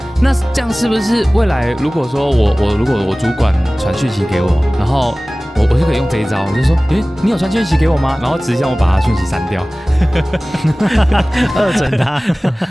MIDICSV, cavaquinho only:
0, 0, Header, 1, 2, 480
1, 0, Start_track
1, 0, Key_signature, -5, "minor"
1, 0, Tempo, 539084
1, 1584, Time_signature, 4, 2, 24, 8
1, 10574, End_track
2, 0, Start_track
2, 0, Title_t, "Cavaquinho"
2, 0, Program_c, 0, 24
2, 2, Note_on_c, 0, 65, 67
2, 5, Note_on_c, 0, 70, 72
2, 8, Note_on_c, 0, 73, 78
2, 11, Note_on_c, 0, 77, 74
2, 93, Note_off_c, 0, 65, 0
2, 94, Note_off_c, 0, 70, 0
2, 96, Note_off_c, 0, 73, 0
2, 97, Note_off_c, 0, 77, 0
2, 267, Note_on_c, 0, 77, 53
2, 276, Note_on_c, 0, 73, 48
2, 287, Note_on_c, 0, 70, 43
2, 366, Note_off_c, 0, 70, 0
2, 371, Note_on_c, 0, 65, 61
2, 372, Note_off_c, 0, 73, 0
2, 376, Note_off_c, 0, 77, 0
2, 377, Note_on_c, 0, 70, 70
2, 383, Note_on_c, 0, 73, 72
2, 389, Note_on_c, 0, 77, 75
2, 469, Note_off_c, 0, 77, 0
2, 477, Note_off_c, 0, 73, 0
2, 479, Note_on_c, 0, 77, 42
2, 485, Note_off_c, 0, 70, 0
2, 488, Note_off_c, 0, 65, 0
2, 488, Note_on_c, 0, 73, 44
2, 496, Note_on_c, 0, 70, 41
2, 602, Note_off_c, 0, 77, 0
2, 606, Note_off_c, 0, 73, 0
2, 610, Note_off_c, 0, 70, 0
2, 618, Note_on_c, 0, 63, 70
2, 626, Note_on_c, 0, 70, 70
2, 631, Note_on_c, 0, 72, 78
2, 637, Note_on_c, 0, 75, 77
2, 731, Note_off_c, 0, 63, 0
2, 735, Note_off_c, 0, 70, 0
2, 737, Note_off_c, 0, 75, 0
2, 738, Note_off_c, 0, 72, 0
2, 747, Note_on_c, 0, 75, 51
2, 759, Note_on_c, 0, 72, 43
2, 766, Note_on_c, 0, 70, 38
2, 845, Note_off_c, 0, 70, 0
2, 849, Note_on_c, 0, 63, 48
2, 851, Note_off_c, 0, 72, 0
2, 856, Note_off_c, 0, 75, 0
2, 856, Note_on_c, 0, 70, 55
2, 861, Note_on_c, 0, 72, 52
2, 868, Note_on_c, 0, 75, 55
2, 948, Note_off_c, 0, 63, 0
2, 952, Note_off_c, 0, 70, 0
2, 955, Note_off_c, 0, 72, 0
2, 958, Note_off_c, 0, 75, 0
2, 959, Note_on_c, 0, 63, 75
2, 963, Note_on_c, 0, 70, 80
2, 966, Note_on_c, 0, 72, 82
2, 969, Note_on_c, 0, 75, 75
2, 1051, Note_off_c, 0, 63, 0
2, 1053, Note_off_c, 0, 70, 0
2, 1055, Note_off_c, 0, 72, 0
2, 1056, Note_off_c, 0, 75, 0
2, 1221, Note_on_c, 0, 75, 49
2, 1234, Note_on_c, 0, 72, 41
2, 1241, Note_on_c, 0, 70, 38
2, 1324, Note_off_c, 0, 70, 0
2, 1325, Note_on_c, 0, 63, 72
2, 1329, Note_off_c, 0, 72, 0
2, 1333, Note_off_c, 0, 75, 0
2, 1335, Note_on_c, 0, 70, 72
2, 1340, Note_on_c, 0, 72, 71
2, 1344, Note_on_c, 0, 75, 83
2, 1565, Note_off_c, 0, 63, 0
2, 1570, Note_off_c, 0, 70, 0
2, 1572, Note_off_c, 0, 72, 0
2, 1574, Note_off_c, 0, 75, 0
2, 1579, Note_on_c, 0, 63, 68
2, 1589, Note_on_c, 0, 70, 72
2, 1595, Note_on_c, 0, 73, 78
2, 1600, Note_on_c, 0, 78, 68
2, 1801, Note_off_c, 0, 63, 0
2, 1810, Note_off_c, 0, 70, 0
2, 1812, Note_on_c, 0, 63, 53
2, 1814, Note_off_c, 0, 73, 0
2, 1819, Note_off_c, 0, 78, 0
2, 1820, Note_on_c, 0, 70, 53
2, 1824, Note_on_c, 0, 73, 54
2, 1830, Note_on_c, 0, 78, 61
2, 1912, Note_off_c, 0, 63, 0
2, 1918, Note_off_c, 0, 70, 0
2, 1921, Note_off_c, 0, 73, 0
2, 1923, Note_on_c, 0, 63, 70
2, 1926, Note_off_c, 0, 78, 0
2, 1929, Note_on_c, 0, 70, 68
2, 1932, Note_on_c, 0, 73, 76
2, 1937, Note_on_c, 0, 78, 77
2, 2014, Note_off_c, 0, 63, 0
2, 2016, Note_off_c, 0, 70, 0
2, 2018, Note_off_c, 0, 73, 0
2, 2020, Note_off_c, 0, 78, 0
2, 2185, Note_on_c, 0, 78, 51
2, 2193, Note_on_c, 0, 73, 49
2, 2202, Note_on_c, 0, 70, 45
2, 2282, Note_off_c, 0, 70, 0
2, 2285, Note_on_c, 0, 63, 70
2, 2286, Note_off_c, 0, 73, 0
2, 2291, Note_off_c, 0, 78, 0
2, 2293, Note_on_c, 0, 70, 73
2, 2297, Note_on_c, 0, 73, 68
2, 2302, Note_on_c, 0, 78, 79
2, 2381, Note_off_c, 0, 78, 0
2, 2392, Note_on_c, 0, 78, 47
2, 2393, Note_off_c, 0, 73, 0
2, 2401, Note_off_c, 0, 70, 0
2, 2404, Note_on_c, 0, 73, 42
2, 2405, Note_off_c, 0, 63, 0
2, 2412, Note_on_c, 0, 70, 40
2, 2518, Note_off_c, 0, 78, 0
2, 2524, Note_off_c, 0, 73, 0
2, 2528, Note_off_c, 0, 70, 0
2, 2537, Note_on_c, 0, 66, 74
2, 2542, Note_on_c, 0, 72, 78
2, 2549, Note_on_c, 0, 75, 83
2, 2555, Note_on_c, 0, 78, 82
2, 2650, Note_off_c, 0, 78, 0
2, 2651, Note_off_c, 0, 66, 0
2, 2654, Note_off_c, 0, 72, 0
2, 2657, Note_off_c, 0, 75, 0
2, 2660, Note_on_c, 0, 78, 50
2, 2673, Note_on_c, 0, 75, 52
2, 2682, Note_on_c, 0, 72, 38
2, 2763, Note_off_c, 0, 72, 0
2, 2768, Note_on_c, 0, 66, 47
2, 2769, Note_off_c, 0, 75, 0
2, 2773, Note_off_c, 0, 78, 0
2, 2774, Note_on_c, 0, 72, 50
2, 2780, Note_on_c, 0, 75, 54
2, 2785, Note_on_c, 0, 78, 56
2, 2864, Note_off_c, 0, 66, 0
2, 2870, Note_off_c, 0, 72, 0
2, 2873, Note_off_c, 0, 75, 0
2, 2875, Note_on_c, 0, 66, 70
2, 2876, Note_off_c, 0, 78, 0
2, 2880, Note_on_c, 0, 72, 76
2, 2883, Note_on_c, 0, 75, 85
2, 2886, Note_on_c, 0, 78, 79
2, 2969, Note_off_c, 0, 66, 0
2, 2972, Note_off_c, 0, 72, 0
2, 2974, Note_off_c, 0, 75, 0
2, 2975, Note_off_c, 0, 78, 0
2, 3139, Note_on_c, 0, 78, 51
2, 3153, Note_on_c, 0, 75, 41
2, 3160, Note_on_c, 0, 72, 42
2, 3240, Note_off_c, 0, 72, 0
2, 3241, Note_on_c, 0, 66, 73
2, 3244, Note_off_c, 0, 75, 0
2, 3250, Note_off_c, 0, 78, 0
2, 3250, Note_on_c, 0, 72, 69
2, 3255, Note_on_c, 0, 75, 72
2, 3261, Note_on_c, 0, 78, 83
2, 3483, Note_off_c, 0, 66, 0
2, 3488, Note_off_c, 0, 72, 0
2, 3490, Note_off_c, 0, 75, 0
2, 3493, Note_off_c, 0, 78, 0
2, 3497, Note_on_c, 0, 68, 67
2, 3504, Note_on_c, 0, 73, 80
2, 3510, Note_on_c, 0, 77, 76
2, 3514, Note_on_c, 0, 82, 77
2, 3717, Note_off_c, 0, 68, 0
2, 3726, Note_off_c, 0, 73, 0
2, 3728, Note_on_c, 0, 68, 48
2, 3732, Note_off_c, 0, 77, 0
2, 3736, Note_on_c, 0, 73, 51
2, 3737, Note_off_c, 0, 82, 0
2, 3743, Note_on_c, 0, 77, 59
2, 3747, Note_on_c, 0, 82, 56
2, 3829, Note_off_c, 0, 68, 0
2, 3831, Note_off_c, 0, 73, 0
2, 3836, Note_off_c, 0, 77, 0
2, 3839, Note_on_c, 0, 68, 70
2, 3840, Note_off_c, 0, 82, 0
2, 3842, Note_on_c, 0, 73, 70
2, 3846, Note_on_c, 0, 77, 81
2, 3850, Note_on_c, 0, 82, 73
2, 3932, Note_off_c, 0, 68, 0
2, 3933, Note_off_c, 0, 73, 0
2, 3935, Note_off_c, 0, 77, 0
2, 3937, Note_off_c, 0, 82, 0
2, 4101, Note_on_c, 0, 82, 49
2, 4113, Note_on_c, 0, 77, 45
2, 4123, Note_on_c, 0, 73, 46
2, 4203, Note_off_c, 0, 73, 0
2, 4208, Note_on_c, 0, 68, 66
2, 4211, Note_off_c, 0, 77, 0
2, 4213, Note_off_c, 0, 82, 0
2, 4214, Note_on_c, 0, 73, 66
2, 4222, Note_on_c, 0, 77, 65
2, 4227, Note_on_c, 0, 82, 79
2, 4314, Note_off_c, 0, 82, 0
2, 4324, Note_off_c, 0, 77, 0
2, 4325, Note_on_c, 0, 82, 47
2, 4327, Note_off_c, 0, 68, 0
2, 4329, Note_off_c, 0, 73, 0
2, 4334, Note_on_c, 0, 77, 46
2, 4342, Note_on_c, 0, 73, 39
2, 4445, Note_off_c, 0, 82, 0
2, 4450, Note_off_c, 0, 77, 0
2, 4454, Note_off_c, 0, 73, 0
2, 4459, Note_on_c, 0, 63, 69
2, 4466, Note_on_c, 0, 70, 82
2, 4471, Note_on_c, 0, 73, 78
2, 4478, Note_on_c, 0, 78, 82
2, 4572, Note_off_c, 0, 63, 0
2, 4576, Note_off_c, 0, 70, 0
2, 4577, Note_off_c, 0, 78, 0
2, 4578, Note_off_c, 0, 73, 0
2, 4588, Note_on_c, 0, 78, 49
2, 4599, Note_on_c, 0, 73, 45
2, 4607, Note_on_c, 0, 70, 40
2, 4684, Note_off_c, 0, 70, 0
2, 4689, Note_on_c, 0, 63, 48
2, 4693, Note_off_c, 0, 73, 0
2, 4695, Note_on_c, 0, 70, 55
2, 4697, Note_off_c, 0, 78, 0
2, 4704, Note_on_c, 0, 73, 50
2, 4708, Note_on_c, 0, 78, 52
2, 4786, Note_off_c, 0, 63, 0
2, 4790, Note_off_c, 0, 70, 0
2, 4793, Note_off_c, 0, 73, 0
2, 4796, Note_on_c, 0, 63, 71
2, 4797, Note_off_c, 0, 78, 0
2, 4801, Note_on_c, 0, 70, 77
2, 4803, Note_on_c, 0, 73, 87
2, 4808, Note_on_c, 0, 78, 86
2, 4891, Note_off_c, 0, 63, 0
2, 4893, Note_off_c, 0, 70, 0
2, 4894, Note_off_c, 0, 73, 0
2, 4896, Note_off_c, 0, 78, 0
2, 5062, Note_on_c, 0, 78, 51
2, 5072, Note_on_c, 0, 73, 46
2, 5081, Note_on_c, 0, 70, 40
2, 5162, Note_off_c, 0, 70, 0
2, 5165, Note_on_c, 0, 63, 75
2, 5167, Note_off_c, 0, 73, 0
2, 5171, Note_off_c, 0, 78, 0
2, 5172, Note_on_c, 0, 70, 78
2, 5177, Note_on_c, 0, 73, 73
2, 5182, Note_on_c, 0, 78, 78
2, 5403, Note_off_c, 0, 63, 0
2, 5409, Note_off_c, 0, 70, 0
2, 5412, Note_off_c, 0, 73, 0
2, 5413, Note_on_c, 0, 63, 67
2, 5414, Note_off_c, 0, 78, 0
2, 5421, Note_on_c, 0, 69, 67
2, 5428, Note_on_c, 0, 72, 78
2, 5434, Note_on_c, 0, 77, 77
2, 5635, Note_off_c, 0, 63, 0
2, 5642, Note_off_c, 0, 69, 0
2, 5646, Note_on_c, 0, 63, 49
2, 5650, Note_off_c, 0, 72, 0
2, 5653, Note_on_c, 0, 69, 51
2, 5654, Note_off_c, 0, 77, 0
2, 5661, Note_on_c, 0, 72, 51
2, 5664, Note_on_c, 0, 77, 51
2, 5748, Note_off_c, 0, 63, 0
2, 5751, Note_off_c, 0, 69, 0
2, 5755, Note_off_c, 0, 72, 0
2, 5758, Note_on_c, 0, 63, 71
2, 5759, Note_off_c, 0, 77, 0
2, 5762, Note_on_c, 0, 69, 73
2, 5766, Note_on_c, 0, 72, 70
2, 5769, Note_on_c, 0, 77, 76
2, 5852, Note_off_c, 0, 63, 0
2, 5853, Note_off_c, 0, 69, 0
2, 5855, Note_off_c, 0, 72, 0
2, 5857, Note_off_c, 0, 77, 0
2, 6021, Note_on_c, 0, 77, 54
2, 6031, Note_on_c, 0, 72, 51
2, 6038, Note_on_c, 0, 69, 44
2, 6123, Note_off_c, 0, 69, 0
2, 6126, Note_on_c, 0, 63, 69
2, 6129, Note_off_c, 0, 72, 0
2, 6133, Note_off_c, 0, 77, 0
2, 6134, Note_on_c, 0, 69, 70
2, 6139, Note_on_c, 0, 72, 67
2, 6144, Note_on_c, 0, 77, 80
2, 6227, Note_off_c, 0, 77, 0
2, 6236, Note_off_c, 0, 72, 0
2, 6237, Note_on_c, 0, 77, 47
2, 6245, Note_off_c, 0, 69, 0
2, 6246, Note_off_c, 0, 63, 0
2, 6247, Note_on_c, 0, 72, 43
2, 6256, Note_on_c, 0, 69, 43
2, 6362, Note_off_c, 0, 77, 0
2, 6366, Note_off_c, 0, 72, 0
2, 6371, Note_off_c, 0, 69, 0
2, 6371, Note_on_c, 0, 63, 74
2, 6381, Note_on_c, 0, 69, 76
2, 6384, Note_on_c, 0, 72, 81
2, 6389, Note_on_c, 0, 77, 86
2, 6488, Note_off_c, 0, 77, 0
2, 6489, Note_off_c, 0, 63, 0
2, 6493, Note_off_c, 0, 69, 0
2, 6495, Note_off_c, 0, 72, 0
2, 6498, Note_on_c, 0, 77, 48
2, 6508, Note_on_c, 0, 72, 48
2, 6517, Note_on_c, 0, 69, 44
2, 6597, Note_off_c, 0, 69, 0
2, 6600, Note_on_c, 0, 63, 52
2, 6603, Note_off_c, 0, 72, 0
2, 6608, Note_on_c, 0, 69, 50
2, 6609, Note_off_c, 0, 77, 0
2, 6614, Note_on_c, 0, 72, 53
2, 6620, Note_on_c, 0, 77, 52
2, 6709, Note_off_c, 0, 63, 0
2, 6711, Note_off_c, 0, 69, 0
2, 6715, Note_off_c, 0, 72, 0
2, 6718, Note_off_c, 0, 77, 0
2, 6719, Note_on_c, 0, 63, 79
2, 6722, Note_on_c, 0, 69, 82
2, 6726, Note_on_c, 0, 72, 74
2, 6729, Note_on_c, 0, 77, 85
2, 6812, Note_off_c, 0, 63, 0
2, 6814, Note_off_c, 0, 69, 0
2, 6816, Note_off_c, 0, 72, 0
2, 6817, Note_off_c, 0, 77, 0
2, 6981, Note_on_c, 0, 77, 44
2, 6991, Note_on_c, 0, 72, 40
2, 7000, Note_on_c, 0, 69, 41
2, 7080, Note_off_c, 0, 69, 0
2, 7083, Note_on_c, 0, 63, 73
2, 7086, Note_off_c, 0, 72, 0
2, 7090, Note_off_c, 0, 77, 0
2, 7091, Note_on_c, 0, 69, 67
2, 7097, Note_on_c, 0, 72, 77
2, 7101, Note_on_c, 0, 77, 74
2, 7325, Note_off_c, 0, 63, 0
2, 7329, Note_off_c, 0, 69, 0
2, 7332, Note_off_c, 0, 72, 0
2, 7334, Note_off_c, 0, 77, 0
2, 7334, Note_on_c, 0, 65, 68
2, 7342, Note_on_c, 0, 69, 64
2, 7348, Note_on_c, 0, 72, 74
2, 7352, Note_on_c, 0, 77, 79
2, 7555, Note_off_c, 0, 65, 0
2, 7563, Note_off_c, 0, 69, 0
2, 7566, Note_on_c, 0, 65, 51
2, 7568, Note_off_c, 0, 72, 0
2, 7573, Note_on_c, 0, 69, 56
2, 7575, Note_off_c, 0, 77, 0
2, 7579, Note_on_c, 0, 72, 59
2, 7586, Note_on_c, 0, 77, 62
2, 7670, Note_off_c, 0, 65, 0
2, 7674, Note_off_c, 0, 69, 0
2, 7676, Note_off_c, 0, 72, 0
2, 7681, Note_off_c, 0, 77, 0
2, 7681, Note_on_c, 0, 65, 77
2, 7685, Note_on_c, 0, 69, 73
2, 7687, Note_on_c, 0, 72, 80
2, 7691, Note_on_c, 0, 77, 77
2, 7773, Note_off_c, 0, 65, 0
2, 7775, Note_off_c, 0, 69, 0
2, 7776, Note_off_c, 0, 72, 0
2, 7779, Note_off_c, 0, 77, 0
2, 7949, Note_on_c, 0, 77, 54
2, 7958, Note_on_c, 0, 72, 48
2, 7966, Note_on_c, 0, 69, 44
2, 8045, Note_off_c, 0, 69, 0
2, 8051, Note_on_c, 0, 65, 69
2, 8053, Note_off_c, 0, 72, 0
2, 8056, Note_on_c, 0, 69, 70
2, 8058, Note_off_c, 0, 77, 0
2, 8063, Note_on_c, 0, 72, 76
2, 8070, Note_on_c, 0, 77, 69
2, 8148, Note_off_c, 0, 77, 0
2, 8156, Note_off_c, 0, 72, 0
2, 8158, Note_on_c, 0, 77, 46
2, 8164, Note_off_c, 0, 69, 0
2, 8167, Note_on_c, 0, 72, 41
2, 8169, Note_off_c, 0, 65, 0
2, 8175, Note_on_c, 0, 69, 41
2, 8283, Note_off_c, 0, 77, 0
2, 8287, Note_off_c, 0, 72, 0
2, 8291, Note_off_c, 0, 69, 0
2, 8300, Note_on_c, 0, 62, 70
2, 8309, Note_on_c, 0, 70, 79
2, 8313, Note_on_c, 0, 74, 79
2, 8321, Note_on_c, 0, 80, 77
2, 8413, Note_off_c, 0, 62, 0
2, 8416, Note_off_c, 0, 80, 0
2, 8418, Note_off_c, 0, 70, 0
2, 8420, Note_off_c, 0, 74, 0
2, 8426, Note_on_c, 0, 80, 53
2, 8438, Note_on_c, 0, 74, 52
2, 8444, Note_on_c, 0, 70, 38
2, 8523, Note_off_c, 0, 70, 0
2, 8527, Note_on_c, 0, 62, 49
2, 8530, Note_off_c, 0, 74, 0
2, 8534, Note_off_c, 0, 80, 0
2, 8534, Note_on_c, 0, 70, 50
2, 8541, Note_on_c, 0, 74, 59
2, 8545, Note_on_c, 0, 80, 57
2, 8636, Note_off_c, 0, 62, 0
2, 8640, Note_off_c, 0, 70, 0
2, 8644, Note_off_c, 0, 74, 0
2, 8647, Note_on_c, 0, 62, 80
2, 8648, Note_off_c, 0, 80, 0
2, 8651, Note_on_c, 0, 70, 74
2, 8655, Note_on_c, 0, 74, 83
2, 8659, Note_on_c, 0, 80, 79
2, 8737, Note_off_c, 0, 62, 0
2, 8739, Note_off_c, 0, 70, 0
2, 8741, Note_off_c, 0, 74, 0
2, 8742, Note_off_c, 0, 80, 0
2, 8909, Note_on_c, 0, 80, 46
2, 8916, Note_on_c, 0, 74, 47
2, 8925, Note_on_c, 0, 70, 38
2, 9004, Note_off_c, 0, 70, 0
2, 9008, Note_off_c, 0, 74, 0
2, 9008, Note_on_c, 0, 62, 69
2, 9014, Note_off_c, 0, 80, 0
2, 9015, Note_on_c, 0, 70, 73
2, 9019, Note_on_c, 0, 74, 71
2, 9025, Note_on_c, 0, 80, 79
2, 9248, Note_off_c, 0, 62, 0
2, 9251, Note_off_c, 0, 70, 0
2, 9253, Note_off_c, 0, 74, 0
2, 9256, Note_off_c, 0, 80, 0
2, 9260, Note_on_c, 0, 63, 67
2, 9270, Note_on_c, 0, 70, 73
2, 9273, Note_on_c, 0, 73, 74
2, 9279, Note_on_c, 0, 78, 83
2, 9479, Note_off_c, 0, 63, 0
2, 9486, Note_off_c, 0, 70, 0
2, 9489, Note_on_c, 0, 63, 53
2, 9491, Note_off_c, 0, 73, 0
2, 9497, Note_off_c, 0, 78, 0
2, 9497, Note_on_c, 0, 70, 51
2, 9502, Note_on_c, 0, 73, 55
2, 9507, Note_on_c, 0, 78, 59
2, 9595, Note_off_c, 0, 63, 0
2, 9598, Note_off_c, 0, 70, 0
2, 9602, Note_off_c, 0, 73, 0
2, 9605, Note_off_c, 0, 78, 0
2, 9605, Note_on_c, 0, 63, 74
2, 9608, Note_on_c, 0, 70, 73
2, 9612, Note_on_c, 0, 73, 76
2, 9616, Note_on_c, 0, 78, 80
2, 9696, Note_off_c, 0, 63, 0
2, 9698, Note_off_c, 0, 70, 0
2, 9700, Note_off_c, 0, 73, 0
2, 9701, Note_off_c, 0, 78, 0
2, 9867, Note_on_c, 0, 78, 54
2, 9877, Note_on_c, 0, 73, 55
2, 9885, Note_on_c, 0, 70, 45
2, 9967, Note_off_c, 0, 70, 0
2, 9971, Note_on_c, 0, 63, 72
2, 9972, Note_off_c, 0, 73, 0
2, 9978, Note_off_c, 0, 78, 0
2, 9978, Note_on_c, 0, 70, 77
2, 9983, Note_on_c, 0, 73, 75
2, 9988, Note_on_c, 0, 78, 72
2, 10072, Note_off_c, 0, 78, 0
2, 10083, Note_on_c, 0, 78, 55
2, 10084, Note_off_c, 0, 73, 0
2, 10090, Note_off_c, 0, 63, 0
2, 10093, Note_off_c, 0, 70, 0
2, 10094, Note_on_c, 0, 73, 46
2, 10103, Note_on_c, 0, 70, 40
2, 10206, Note_off_c, 0, 78, 0
2, 10211, Note_off_c, 0, 73, 0
2, 10215, Note_off_c, 0, 70, 0
2, 10227, Note_on_c, 0, 66, 70
2, 10235, Note_on_c, 0, 72, 85
2, 10241, Note_on_c, 0, 75, 81
2, 10246, Note_on_c, 0, 78, 87
2, 10338, Note_off_c, 0, 66, 0
2, 10342, Note_off_c, 0, 72, 0
2, 10345, Note_off_c, 0, 75, 0
2, 10345, Note_off_c, 0, 78, 0
2, 10355, Note_on_c, 0, 78, 56
2, 10366, Note_on_c, 0, 75, 44
2, 10371, Note_on_c, 0, 72, 44
2, 10447, Note_off_c, 0, 72, 0
2, 10452, Note_on_c, 0, 66, 55
2, 10454, Note_off_c, 0, 75, 0
2, 10458, Note_on_c, 0, 72, 50
2, 10462, Note_off_c, 0, 78, 0
2, 10465, Note_on_c, 0, 75, 55
2, 10471, Note_on_c, 0, 78, 58
2, 10555, Note_off_c, 0, 66, 0
2, 10558, Note_off_c, 0, 72, 0
2, 10563, Note_off_c, 0, 75, 0
2, 10565, Note_off_c, 0, 78, 0
2, 10574, End_track
0, 0, End_of_file